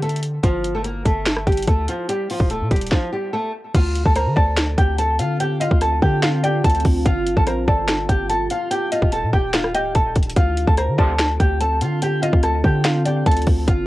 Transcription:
Already playing: D3
0.02 A3 A4, closed hi-hat
0.09 closed hi-hat
0.16 closed hi-hat
0.23 closed hi-hat
0.43 G1 F3 F4, kick, closed hi-hat
0.64 closed hi-hat
0.75 A3 A4
0.84 A#3 A#4, closed hi-hat
1.05 G1 A3 A4, kick, closed hi-hat
1.26 finger snap, snare, closed hi-hat
1.37 cross-stick
1.47 G1 G3 G4, kick, closed hi-hat
1.52 closed hi-hat
1.57 closed hi-hat
1.62 closed hi-hat
1.67 D2 A3 A4, kick, closed hi-hat
1.88 F3 F4, closed hi-hat
2.09 G3 G4, closed hi-hat
2.30 F3 F4, open hi-hat
2.40 D#1, kick
2.50 A3 A4, closed hi-hat
2.61 A#2
2.71 D#1 G3 G4, kick, closed hi-hat
2.76 closed hi-hat
2.81 closed hi-hat
2.87 closed hi-hat
2.92 F3 F4, kick, snare
3.13 G3 G4
3.33 A3 A4
3.74 D2 D3 C4 F4 F5, kick, closed hi-hat, crash
3.95 closed hi-hat
4.06 D2 A4 A5, kick
4.16 A#4 C5 A#5, cross-stick, closed hi-hat
4.26 D3
4.36 D2 A4 D5 A5, kick
4.57 finger snap, snare, closed hi-hat
4.78 D2 G4 G5, kick, closed hi-hat
4.98 A4 A5, closed hi-hat
5.19 D3 F4 F5, closed hi-hat
5.40 G4 G5, closed hi-hat
5.60 F4 D#5 F5, closed hi-hat
5.71 D2, kick
5.81 A4 A5, cross-stick, closed hi-hat
6.02 D3 G4 G5, kick
6.22 F4 F5, finger snap, snare, closed hi-hat
6.43 G4 D5 G5, closed hi-hat
6.64 D2 A4 A5, kick, closed hi-hat
6.69 closed hi-hat
6.75 closed hi-hat
6.80 closed hi-hat
6.85 D2, kick, open hi-hat
7.05 G1 G3 A#3 F4 F5, kick, closed hi-hat
7.26 closed hi-hat
7.37 A#1 A4 A5, kick
7.47 A#4 C5 A#5, cross-stick, closed hi-hat
7.67 G1 A4 D5 A5, kick
7.88 finger snap, snare, closed hi-hat
8.09 G1 G4 G5, kick, closed hi-hat
8.29 A4 A5, closed hi-hat
8.50 F4 F5, closed hi-hat
8.71 D#3 D4 G4 G5, closed hi-hat
8.92 F4 D#5 F5, closed hi-hat
9.02 D#1, kick
9.12 A4 A5, closed hi-hat
9.23 A#2
9.33 D#1 G4 G5, kick
9.54 F4 F5, finger snap, snare, closed hi-hat
9.64 cross-stick
9.74 D1 G4 D#5 G5, closed hi-hat
9.95 D#1 A4 A5, kick, closed hi-hat
10.16 D#1, kick, closed hi-hat, open hi-hat
10.23 closed hi-hat
10.30 closed hi-hat
10.37 D2 D3 C4 F4 F5, kick, closed hi-hat
10.57 closed hi-hat
10.68 D2 A4 A5, kick
10.78 A#4 C5 A#5, cross-stick, closed hi-hat
10.88 D3
10.98 D2 C3 D3 F3 A4 D5 A5, kick
11.19 finger snap, snare, closed hi-hat
11.40 D2 G4 G5, kick, closed hi-hat
11.61 A4 A5, closed hi-hat
11.81 D3 F4 F5, closed hi-hat
12.02 G4 G5, closed hi-hat
12.22 F4 D#5 F5, closed hi-hat
12.33 D2, kick
12.43 A4 A5, cross-stick, closed hi-hat
12.64 D3 G4 G5, kick
12.84 F4 F5, finger snap, snare, closed hi-hat
13.05 G4 D5 G5, closed hi-hat
13.26 D2 A4 A5, kick, closed hi-hat
13.31 closed hi-hat
13.37 closed hi-hat
13.42 closed hi-hat
13.47 D2, kick, open hi-hat
13.67 G1 F4 F5, kick, closed hi-hat

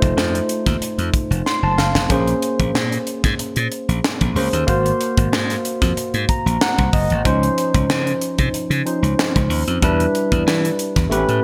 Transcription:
Already playing: A3 D#4 F4 C5
0.02 F1, kick, closed hi-hat
0.17 F2, snare
0.35 closed hi-hat
0.49 closed hi-hat
0.66 D#2, kick, snare, closed hi-hat
0.81 muted slap bass stroke, closed hi-hat
0.98 F2, closed hi-hat
1.14 kick, closed hi-hat
1.31 F1, closed hi-hat
1.46 C6, snare
1.63 F#1 A5
1.78 F#1 F5, snare
1.95 F1, snare
2.09 A#1 A#3 C#4 G#4 C5, kick, closed hi-hat
2.27 closed hi-hat
2.42 closed hi-hat
2.60 A#1, kick, closed hi-hat
2.75 A#2, snare
2.92 closed hi-hat
3.07 closed hi-hat
3.24 G#2, kick, snare, closed hi-hat
3.39 muted slap bass stroke, closed hi-hat
3.56 A#2, closed hi-hat
3.72 closed hi-hat
3.89 A#1, closed hi-hat
4.04 snare
4.21 A#1, kick, closed hi-hat
4.35 C#2 A#3 C#4 G#4 C5, open hi-hat
4.53 D#2, closed hi-hat
4.67 G#1 A#3 F#4 C5 F5, kick, closed hi-hat
4.86 closed hi-hat
5.01 closed hi-hat
5.17 G#1, kick, closed hi-hat
5.32 G#2, snare
5.50 snare, closed hi-hat
5.65 closed hi-hat
5.82 F2, kick, snare, closed hi-hat
5.97 muted slap bass stroke, closed hi-hat
6.14 G#2, closed hi-hat
6.29 A#5, kick, closed hi-hat
6.46 A#1, closed hi-hat
6.61 F#5, snare
6.78 C2, kick, closed hi-hat
6.93 F#1 D#5, kick, open hi-hat
7.10 G#1, closed hi-hat
7.24 C#2 F3 C#4 D#4 C5, kick, closed hi-hat
7.43 closed hi-hat
7.58 closed hi-hat
7.74 C#2, kick, closed hi-hat
7.89 C#3, snare
8.07 closed hi-hat
8.21 closed hi-hat
8.38 C3, kick, closed hi-hat
8.53 muted slap bass stroke, closed hi-hat
8.70 C#3, closed hi-hat
8.85 F3 C#4 D#4 C5, closed hi-hat
9.03 C#2, closed hi-hat
9.19 snare
9.36 C#2, kick, closed hi-hat
9.50 D#2, open hi-hat
9.67 F2, closed hi-hat
9.82 E2 G3 D4 E4 B4, kick, closed hi-hat
10.00 closed hi-hat
10.15 closed hi-hat
10.32 E2, kick, closed hi-hat
10.46 E3, snare
10.65 closed hi-hat
10.79 closed hi-hat
10.96 E2, kick, snare, closed hi-hat
11.10 A1 A3 B3 G4 B4, closed hi-hat
11.17 C#4
11.29 A2, closed hi-hat

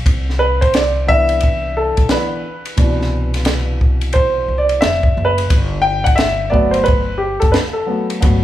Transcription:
0.06 C2, kick, ride
0.30 snare
0.39 B4
0.61 C5, kick, ride
0.74 D5, snare, hi-hat pedal, ride
1.07 E3 B3 D4 E5, kick
1.29 ride
1.41 kick, ride
1.77 A4
1.97 B1, kick, ride
2.09 E3 B3 D4 B4, snare, hi-hat pedal, ride
2.65 ride
2.76 C2 B2 E3 D4, kick, ride
3.01 snare
3.34 snare, ride
3.45 snare, hi-hat pedal, ride
3.81 kick
4.01 ride
4.13 C5, kick, ride
4.48 C2
4.58 D5
4.69 ride
4.81 F1 E5, snare, hi-hat pedal, ride
5.03 kick
5.17 F#1
5.25 B4
5.38 ride
5.50 G1, kick, ride
5.82 G5
6.04 F#5, kick, ride
6.16 E5, snare, hi-hat pedal, ride
6.50 F#3 A3 B3 D5, kick
6.71 C5, ride
6.84 B4, ride
6.88 kick
7.18 G4
7.40 F#1 A4, kick, ride
7.52 B4, snare, hi-hat pedal, ride
7.73 A4
7.86 F#3 A3 B3
8.10 ride
8.20 G1 F#3 A3 B3, kick, ride

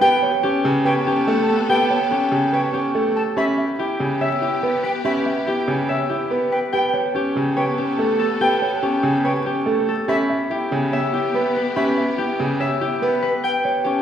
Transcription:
Already playing: G4 B4 B5
0.01 B3 G4 A4 G5
0.23 C#5
0.43 C#4 G4
0.64 C#3 G4
0.85 B4 C#5 G5
1.07 C#4 G4
1.27 A3 A4
1.48 A4 A5
1.69 B3 G4 G5
1.90 C#5
2.11 C#4 G4
2.31 C#3 G4
2.53 B4 C#5 G5
2.73 C#4 G4
2.95 A3 A4
3.16 A4 A5
3.37 B3 C#4 G4 E5 B5
3.58 E5
3.79 E4 G4
4.00 C#3 G4
4.21 C#5 E5
4.42 E4 G4
4.63 B3 B4
4.83 B4 G5
5.05 C#4 G4 E5 B5
5.26 E5
5.47 E4 G4
5.68 C#3 G4
5.89 C#5 E5
6.09 E4 G4
6.31 B3 B4
6.52 B4 G5
6.72 B3 G4 A4 G5
6.94 C#5
7.15 C#4 G4
7.36 C#3 G4
7.56 B4 C#5 G5
7.78 C#4 G4
7.99 A3 A4
8.19 A4
8.41 B3 G4 G5
8.62 C#5
8.83 C#4 G4
9.03 C#3 G4
9.25 B4 C#5 G5
9.45 C#4 G4
9.66 A3 A4
9.88 A4
10.08 B3 C#4 G4 E5 B5
10.29 E5
10.50 E4 G4
10.71 C#3 G4
10.93 C#5 E5
11.13 E4 G4
11.35 B3 B4
11.56 B4
11.76 C#4 G4 E5 B5
11.98 E5
12.18 E4 G4
12.40 C#3 G4
12.60 C#5 E5
12.81 E4 G4
13.02 B3 B4
13.22 B4
13.44 B3 A4 G5
13.65 C#5
13.84 C#4 G4

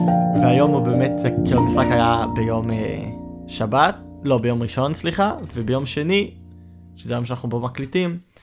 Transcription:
Already playing: A#2 F3 D4 F4 A#4 A5 A#5
0.08 F5 G5
0.35 D4 F5
0.63 A#4
0.93 D4 D5
1.24 F4
1.37 A#1
1.44 F2
1.52 A#3
1.58 D4 A#5
1.67 F4
1.75 D5

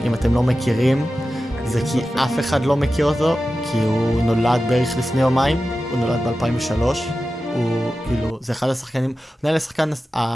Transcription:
Already playing: G2 A#3 G4 A#4 D5 G5 A#5
0.04 D4 D5
0.19 C4 C5, taiko
0.53 taiko mid
0.85 taiko mid
1.18 taiko mid
1.50 A#3 A#4, taiko
1.83 taiko mid
2.15 taiko high
2.49 taiko low
2.80 F2 A#3 D4 F4 A#4 D5 F5 A#5, taiko
3.15 taiko mid
3.47 taiko mid
3.80 taiko mid
4.11 F4 F5, taiko
4.46 taiko mid
5.10 G4 G5
5.42 F4 F5, taiko
5.76 taiko mid
6.09 taiko mid
6.41 D#4 D#5, taiko mid
6.75 F4 F5, taiko
7.08 taiko mid
7.41 D4 D5
8.06 D#2 A#3 D#4 G4 A#4 D#5 F5 A#5, taiko

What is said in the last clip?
אם אתם לא מכירים, זה כי סופק. אף אחד לא מכיר אותו, כי הוא נולד בערך לפני יומיים, הוא נולד ב-2003. הוא כאילו, זה אחד השחקנים, הוא נהיה לשחקן